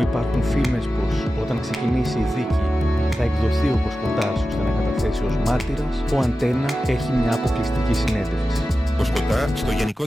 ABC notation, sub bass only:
X:1
M:4/4
L:1/16
Q:1/4=97
K:A
V:1 name="Sub bass" clef=bass
A,,,6- A,,, z6 z A,,, z | D,,6- D,, z D,, z3 A,,, A,,,2 z | E,,,6- E,,, z6 z D,,, z | A,,,6- A,,, z C,,2 A,,,3 z E,,, z |]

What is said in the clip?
υπάρχουν φήμες πως όταν ξεκινήσει η δίκη θα εκδοθεί ο Κοσκοτάς ώστε να καταθέσει ως μάρτυρας, ο Αντένα έχει μια αποκλειστική συνέντευξη. Κοσκοτά στο Γενικό